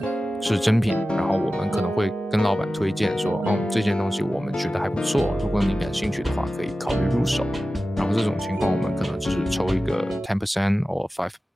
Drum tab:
HH |--------|--------|--------|xxxxxxxx|
SD |--------|--------|--------|--r--r--|
BD |--------|--------|--------|o--oo--o|

HH |xxxxxxxx|xxxxxxxx|
SD |r--r--r-|--r--r--|
BD |o--oo--o|o--oo--o|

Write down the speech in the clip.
是真品，然后我们可能会跟老板推荐说，哦，这件东西我们觉得还不错，如果您感兴趣的话，可以考虑入手。然后这种情况，我们可能就是抽一个 ten percent or five